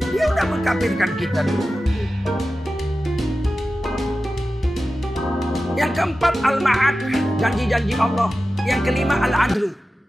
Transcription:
Already playing: tonewheel organ B4
0.01 tonewheel organ E2, kick, snare, hi-hat pedal, ride
0.23 tonewheel organ F#4
0.27 tonewheel organ E2 G4, kick, ride
0.41 tonewheel organ F#2 A4, hollow-body jazz guitar F#3 C#4 E4 A4, kick, ride
0.67 tonewheel organ B4, ride
0.80 tonewheel organ G#2 C#5, kick, snare, hi-hat pedal, ride
1.07 tonewheel organ A4, ride
1.19 tonewheel organ G2 B4
1.33 snare
1.47 hollow-body jazz guitar G3 B3 F4 G#4, tonewheel organ D5, snare
1.55 tonewheel organ G#2 B4
1.60 tonewheel organ A#4, snare, hi-hat pedal
1.74 tonewheel organ B4
1.86 kick, crash
1.99 tonewheel organ G2, kick
2.25 tonewheel organ D#3 A#3 C4 D4 G4, hollow-body jazz guitar A#4, ride
2.39 tonewheel organ D#2, kick, snare, hi-hat pedal, ride
2.65 hollow-body jazz guitar G4, ride
2.78 tonewheel organ D2, kick, ride
3.05 hollow-body jazz guitar F4, ride
3.18 tonewheel organ A#1, hollow-body jazz guitar D#4, kick, snare, hi-hat pedal, ride
3.44 hollow-body jazz guitar G#4, kick, ride
3.58 tonewheel organ F1, kick, ride
3.83 tonewheel organ G#3 A#3 C4 D#4 G4, hollow-body jazz guitar G#4, ride
3.97 tonewheel organ A1, kick, snare, hi-hat pedal, ride
4.24 hollow-body jazz guitar G4, ride
4.37 tonewheel organ A#1, kick, ride
4.63 tonewheel organ A#1, hollow-body jazz guitar F4, kick, ride
4.76 tonewheel organ C2, hollow-body jazz guitar D#4, kick, snare, hi-hat pedal, ride
5.02 hollow-body jazz guitar G4, ride
5.15 tonewheel organ D#2 F3 A#3 C4 D#4 G4, kick, ride
5.42 ride
5.55 tonewheel organ F2, kick, snare, hi-hat pedal, ride
5.81 tonewheel organ F3 A#3 C4 D#4 G4, ride
5.94 tonewheel organ G2, kick, ride
6.07 tonewheel organ D#2
6.20 tonewheel organ C2, hollow-body jazz guitar A#4, ride
6.34 tonewheel organ G#2, hollow-body jazz guitar G#4, kick, snare, hi-hat pedal, ride
6.60 hollow-body jazz guitar F#4, ride
6.73 tonewheel organ A2, hollow-body jazz guitar G4, kick, ride
7.00 hollow-body jazz guitar C4, ride
7.13 tonewheel organ G2 G3 A3 C4 D#4, hollow-body jazz guitar D#4, kick, snare, hi-hat pedal, ride
7.39 hollow-body jazz guitar F#4, ride
7.52 tonewheel organ D2, kick, ride
7.78 ride
7.91 tonewheel organ F#2 A3 C4 D4 D#4 A4, kick, snare, hi-hat pedal, ride
8.17 ride
8.31 tonewheel organ G2, kick, ride
8.57 hollow-body jazz guitar G#5, ride
8.70 tonewheel organ D2 G3 A#3 D4 F4 G4, hollow-body jazz guitar G5, kick, snare, hi-hat pedal, ride
8.97 hollow-body jazz guitar E5, ride
9.10 tonewheel organ A#1, hollow-body jazz guitar F5, kick, ride
9.26 hollow-body jazz guitar D#5
9.36 hollow-body jazz guitar F5, ride
9.48 tonewheel organ C2 G3 A#3 D4 F4 G4, kick, snare, hi-hat pedal, ride

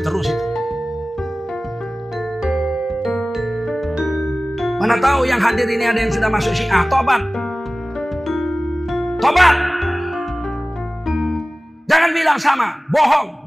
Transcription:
Already playing: upright bass F2, felt piano D#4, vibraphone A4
0.24 upright bass A#1, felt piano F4, vibraphone A#4
0.55 felt piano A5
0.70 upright bass D2
1.18 upright bass F2, felt piano G4
1.49 felt piano F4
1.64 upright bass A#1
1.80 felt piano G4
2.11 upright bass A1, felt piano F4, vibraphone A4
2.42 upright bass D#2, felt piano G4, vibraphone C5
2.90 upright bass G2
3.05 felt piano A#3, vibraphone A#4
3.35 upright bass A#1, vibraphone A4
3.67 felt piano D4
3.83 upright bass D#2
3.97 felt piano D#4, vibraphone G4
4.29 upright bass C2
4.58 upright bass A#1, vibraphone F4, felt piano F4
4.90 felt piano A4
5.06 upright bass D2
5.49 upright bass F2, felt piano G4, vibraphone A4
5.80 felt piano F4
5.98 upright bass A#1
6.11 felt piano G4
6.42 upright bass A1, felt piano F4
6.72 upright bass D#2, felt piano G4, vibraphone G4
7.20 upright bass G2
7.34 felt piano A#3
7.66 upright bass A#1
7.95 felt piano D4
8.12 upright bass D#2
8.26 felt piano D#4, vibraphone F4
8.58 upright bass D2
8.88 upright bass A#1, felt piano F4, vibraphone F4
9.19 felt piano A4
9.35 upright bass D2
9.81 upright bass F2, vibraphone F4, felt piano G4
10.13 vibraphone D4, felt piano F4
10.28 upright bass A#1
10.44 felt piano G4
10.75 upright bass A1, felt piano F4
11.06 upright bass D#2, vibraphone A#3, felt piano D#4

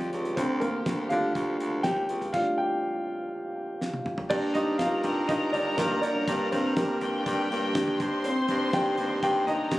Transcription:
Already playing: string section D#3 C4 G4, upright piano F3 G3 C4 D4 C5 D5
0.00 closed hi-hat, floor tom
0.12 baritone saxophone C#2, closed hi-hat
0.25 closed hi-hat
0.36 baritone saxophone D2, string section D3 G3 G4, upright piano C4 C5, kick, closed hi-hat
0.60 upright piano A#3 A#4, closed hi-hat, floor tom
0.86 baritone saxophone D2, kick, snare, closed hi-hat
1.09 baritone saxophone D3, upright piano G3 A3 D4 F4 F5, closed hi-hat, floor tom
1.35 baritone saxophone D2, kick, closed hi-hat
1.60 baritone saxophone D2, closed hi-hat
1.83 baritone saxophone D#2, upright piano G4 G5, kick, snare, closed hi-hat
1.97 floor tom
2.09 baritone saxophone C#2, closed hi-hat
2.21 closed hi-hat, floor tom
2.33 upright piano G3 A3 D4 F4 F5, kick, crash
2.58 upright piano G4 G5
3.81 snare
3.93 high tom
4.06 mid tom
4.18 floor tom
4.30 baritone saxophone G2, string section G3 D4 A#4, upright piano G3 A#3 D4 D5, violin section A#4 A#5, kick, crash
4.54 baritone saxophone G2, upright piano D#4 D#5, closed hi-hat, floor tom
4.78 baritone saxophone G2, upright piano F4 F5, kick, snare, closed hi-hat
5.03 baritone saxophone G2, closed hi-hat, floor tom
5.28 baritone saxophone G2, upright piano D#4 D#5, kick, closed hi-hat
5.52 baritone saxophone G2, upright piano D4 D5, closed hi-hat, floor tom
5.77 baritone saxophone G2, upright piano A#3 A#4, kick, snare, closed hi-hat
5.91 floor tom
6.01 baritone saxophone F#2, upright piano D4 D5, closed hi-hat
6.27 baritone saxophone G2, upright piano G3 A#3 D4, kick, closed hi-hat
6.51 baritone saxophone G2, upright piano C4 C5, closed hi-hat, floor tom
6.77 baritone saxophone G2, upright piano A#3 A#4, kick, snare, closed hi-hat
7.01 baritone saxophone G2, violin section G4 G5, closed hi-hat, floor tom
7.26 baritone saxophone G2, kick, closed hi-hat
7.51 baritone saxophone G2, upright piano G3 A#3 D4, closed hi-hat
7.75 baritone saxophone G2, kick, snare, closed hi-hat
7.88 floor tom
8.00 baritone saxophone G2, string section A#3 C4 D#4, violin section C5 C6, kick, closed hi-hat
8.24 upright piano C4 C5, closed hi-hat
8.48 baritone saxophone G2, closed hi-hat, floor tom
8.73 baritone saxophone G2, upright piano D#3 A#3 G4 D5 G5, kick, snare, closed hi-hat
8.97 baritone saxophone G2, closed hi-hat, floor tom
9.23 baritone saxophone G2, upright piano G4 G5, kick, closed hi-hat
9.47 baritone saxophone G2, upright piano D#4 D#5, violin section A#4 A#5, closed hi-hat, floor tom
9.71 baritone saxophone G2, kick, snare, closed hi-hat

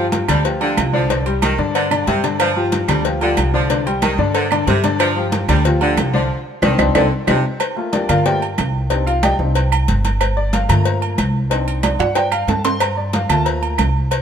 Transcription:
Already playing: upright bass G2, upright piano F3 F4 G4
0.12 cowbell, high conga, low agogo
0.28 upright bass D2, upright piano D3 D4 D5, saxophone section G3, cowbell, high conga, low conga, low agogo, claves
0.45 upright piano F3 F4 G4, cowbell, high conga
0.60 saxophone section D3, upright piano F3 F4 G4, high conga, low agogo
0.77 upright bass C2, cowbell, high conga, low timbale, low agogo, claves
0.93 upright piano D3 D4 D5, saxophone section F3
1.10 upright piano D3 D4 D5, cowbell, high conga, low agogo
1.26 upright piano G3 G4 C5, high conga, low agogo
1.42 saxophone section D#3, cowbell, high conga, low agogo, claves
1.58 upright bass G2, upright piano D3 D4 D5, high conga
1.75 saxophone section D3, cowbell, high conga, low agogo
1.91 upright piano D3 D4 D5, high conga, low agogo, claves
2.07 upright bass G2, saxophone section C3, upright piano G3 G4 C5, cowbell, high conga
2.24 upright piano D3 D4 D5, cowbell, low agogo
2.40 saxophone section F3, cowbell, high conga, low agogo, claves
2.56 upright piano F3 F4 G4, high conga
2.72 cowbell, high conga, low agogo
2.88 upright bass D2, upright piano D3 D4 D5, saxophone section G3, cowbell, high conga, low conga, low agogo, claves
3.05 upright piano F3 F4 G4, cowbell, high conga
3.21 saxophone section D3, upright piano F3 F4 G4, high conga, low agogo
3.37 upright bass C2, cowbell, high conga, low agogo, claves
3.54 upright piano D3 D4 D5, saxophone section F3
3.70 upright piano D3 D4 D5, cowbell, high conga, low agogo
3.86 upright piano G3 G4 C5, high conga, low agogo
4.02 saxophone section D#3, cowbell, high conga, low agogo, claves
4.18 upright bass G2, upright piano D3 D4 D5, high conga
4.35 saxophone section D3, cowbell, high conga, low agogo
4.51 upright piano D3 D4 D5, high conga, low agogo, claves
4.67 upright bass G2, saxophone section C3, upright piano G3 G4 C5, cowbell, high conga, low timbale
4.84 upright piano D3 D4 D5, cowbell, high conga, low agogo
5.00 saxophone section F3, cowbell, high conga, low agogo, claves
5.16 upright piano F3 F4 G4, high conga
5.32 cowbell, high conga, low agogo
5.48 upright bass D2, upright piano D3 D4 D5, saxophone section G3, cowbell, high conga, low conga, low agogo, claves
5.65 upright piano F3 F4 G4, cowbell, high conga, low conga
5.81 saxophone section D3, upright piano F3 F4 G4, high conga, low agogo
5.97 upright bass C2, cowbell, high conga, low timbale, low agogo, claves
6.14 upright piano D3 D4 D5, saxophone section F3, high conga
6.62 upright bass C2, saxophone section D#3, upright piano C4 D4 D#4, cowbell, high conga, high timbale, claves
6.78 upright bass C2, upright piano C4 D4 D#4, cowbell, high conga, high timbale, claves
6.95 upright bass C2, saxophone section D3, upright piano C4 D4 D#4, cowbell, high conga, high timbale, claves
7.27 upright bass C2, saxophone section C3, upright piano C4 D4 D#4, cowbell, high conga, high timbale, claves
7.60 cowbell, high conga, low agogo, claves
7.76 upright piano A3 A#3 F4, high conga
7.93 upright piano D4 G4 A#4 D5, cowbell, high conga, low agogo
8.09 upright bass G2, upright piano F4 A#4 D5 F5, cowbell, high conga, low conga, low agogo, claves
8.25 upright piano A3 A#3 F4 G4 A#4 D5 G5, cowbell, high conga, low conga
8.42 high conga, low agogo
8.58 upright bass C2, cowbell, high conga, low timbale, low agogo, claves
8.90 upright piano C4 D4 D#4 G4 D5, cowbell, high conga, low agogo
9.07 upright piano F4 F5, high conga, low agogo
9.23 upright piano G4 D5 D#5 G5, cowbell, high conga, low agogo, claves
9.39 upright bass C2, upright piano C4 D4 D#4, high conga
9.55 cowbell, high conga, low agogo
9.72 high conga, low agogo, claves
9.88 upright bass G1, cowbell, high conga
10.05 cowbell, high conga, low agogo
10.21 cowbell, high conga, low agogo, claves
10.37 upright piano D5, high conga
10.53 upright piano F5, cowbell, high conga, low agogo
10.69 upright bass G2, upright piano A3 A#3 F4 A#5, cowbell, high conga, low conga, low agogo, claves
10.85 cowbell
11.02 high conga, low agogo
11.18 upright bass C2, cowbell, high conga, low agogo, claves
11.50 upright piano C4 D4 D#4, cowbell, high conga, low agogo
11.67 high conga, low agogo
11.83 cowbell, high conga, high timbale, low agogo, claves
11.99 upright bass G2, upright piano F#5, high conga, high timbale
12.15 upright piano G5, cowbell, high conga, high timbale, low agogo
12.32 upright piano F5, high conga, low agogo, claves
12.47 upright bass G2, upright piano A5, cowbell, high conga, low timbale
12.65 upright piano C6, cowbell, low timbale, low agogo
12.80 upright piano A#5, cowbell, high conga, low agogo, claves
12.97 upright piano D5, high conga
13.13 upright piano F5, cowbell, high conga, low agogo
13.29 upright bass D2, upright piano A3 A#3 F4 A5, cowbell, high conga, low conga, low agogo, claves
13.46 upright piano A#5, cowbell, high conga
13.62 high conga, low agogo
13.78 upright bass C2, cowbell, high conga, low timbale, low agogo, claves
14.11 cowbell, high conga, low agogo

